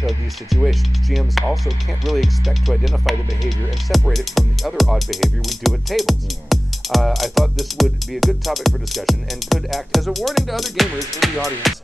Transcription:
Already playing: C#2
0.09 closed hi-hat
0.30 closed hi-hat
0.34 closed hi-hat
0.37 closed hi-hat
0.52 B1, closed hi-hat
0.73 closed hi-hat
0.85 closed hi-hat
0.95 closed hi-hat
1.16 closed hi-hat
1.37 finger snap, closed hi-hat
1.59 closed hi-hat
1.71 closed hi-hat
1.80 closed hi-hat
2.02 closed hi-hat
2.06 closed hi-hat
2.09 closed hi-hat
2.23 B1, closed hi-hat
2.45 closed hi-hat
2.56 closed hi-hat
2.66 closed hi-hat
2.87 closed hi-hat
3.09 finger snap, closed hi-hat
3.30 closed hi-hat
3.42 closed hi-hat
3.52 closed hi-hat
3.73 closed hi-hat
3.77 closed hi-hat
3.80 closed hi-hat
3.94 F#1, kick, closed hi-hat
4.16 closed hi-hat
4.27 closed hi-hat
4.37 kick, closed hi-hat
4.59 closed hi-hat
4.80 kick, closed hi-hat
5.01 closed hi-hat
5.13 closed hi-hat
5.23 kick, closed hi-hat
5.44 closed hi-hat
5.48 closed hi-hat
5.52 closed hi-hat
5.66 F#1, kick, closed hi-hat
5.87 closed hi-hat
5.99 closed hi-hat
6.09 kick, closed hi-hat
6.30 closed hi-hat
6.52 kick, closed hi-hat
6.73 closed hi-hat
6.85 closed hi-hat
6.94 kick, closed hi-hat
7.16 closed hi-hat
7.20 closed hi-hat
7.23 closed hi-hat
7.37 G#1, kick, closed hi-hat
7.59 closed hi-hat
7.70 closed hi-hat
7.80 kick, closed hi-hat
8.02 closed hi-hat
8.23 kick, closed hi-hat
8.45 closed hi-hat
8.56 closed hi-hat
8.66 kick, closed hi-hat
8.87 closed hi-hat
8.91 closed hi-hat
8.95 closed hi-hat
9.09 G#1, kick, closed hi-hat
9.30 closed hi-hat
9.42 closed hi-hat
9.52 kick, closed hi-hat
9.73 closed hi-hat
9.94 kick, closed hi-hat
10.16 closed hi-hat
10.27 closed hi-hat
10.37 kick, closed hi-hat
10.59 C#2, closed hi-hat
10.63 closed hi-hat
10.66 closed hi-hat
10.80 kick, clap, closed hi-hat
11.02 closed hi-hat
11.13 closed hi-hat
11.23 kick, clap, closed hi-hat
11.44 closed hi-hat
11.66 kick, clap, closed hi-hat

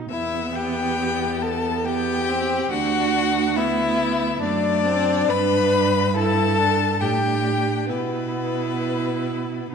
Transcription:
Already playing: D#4
0.10 E2 B3 E4 E5
0.55 G4 G5
1.42 A4 A5
1.85 B3 G4 G5
2.30 C4
2.71 D2 D4 F#4 F#5
3.56 B3 E4 E5
4.41 F#2 A3 D4 D5
4.86 C4
5.29 G2 D4 B4 B5
6.14 E4 A4 A5
6.58 D4
7.00 A2 D4 G4 G5
7.88 B2 B3 E4 B4
9.71 B2

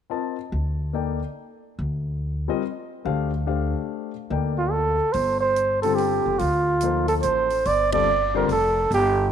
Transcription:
0.10 C4 F4 A#4 D#5 A5
0.52 D2
0.93 A#3 D#4 A4 D5 G5
1.79 D2
2.48 G3 C4 F4 A#4 D#5
3.05 D2 A3 D4 G4 C5 F5
3.46 A3 D4 G4 C5 F5
4.30 D2 A#3 D#4 A4 D5 G5
4.58 F4
4.71 A4
5.13 G1 C5, open hi-hat
5.40 C5
5.56 closed hi-hat
5.82 D3 G3 C4 F4 A4, open hi-hat
5.95 G4, open hi-hat
6.26 F#1
6.39 D2 F4, open hi-hat
6.81 F3 A#3 D#4 A4 C5, closed hi-hat
7.08 A4, open hi-hat
7.22 A1 C5, closed hi-hat
7.50 open hi-hat
7.65 G1 D5, open hi-hat
7.92 D3 G3 C4 F4 A4 D5, kick, ride
8.34 D3 G3 C4 F4 A#4 C5
8.49 F1 A4, open hi-hat
8.91 G1 G4, open hi-hat

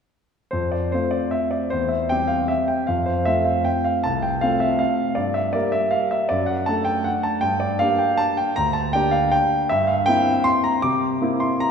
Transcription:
0.51 F2 C5
0.72 D5
0.92 A3 C4 F4 C5
1.11 D5
1.31 E5
1.51 D5
1.70 E2 C5
1.89 E5
2.09 G3 C4 G4 G5
2.28 F5
2.48 E5
2.68 G5
2.87 F2 F5
3.06 C5
3.25 A3 C4 F4 E5
3.45 F5
3.65 G5
3.84 F5
4.04 C2 A5
4.22 G5
4.41 A3 C4 F4 F5
4.60 E5
4.79 F5
5.15 G2 D5
5.34 E5
5.53 G3 A#3 A#4 D5
5.72 E5
5.91 F5
6.11 E5
6.29 F#2 D5
6.46 F#5
6.66 A3 D4 A4 A5
6.85 G5
7.04 F#5
7.23 A5
7.41 G2 G5
7.60 D5
7.79 A#3 D4 G4 F5
7.99 G5
8.17 A5
8.37 G5
8.56 D2 A#5
8.73 A5
8.93 A#3 D4 G4 G5
9.11 F5
9.32 G5
9.69 G2 E5
9.87 F5
10.06 A#3 C4 E4 G5
10.44 C6
10.64 A#5
10.82 C3 D6
11.22 A#3 C4 E4
11.40 C6
11.60 A#5

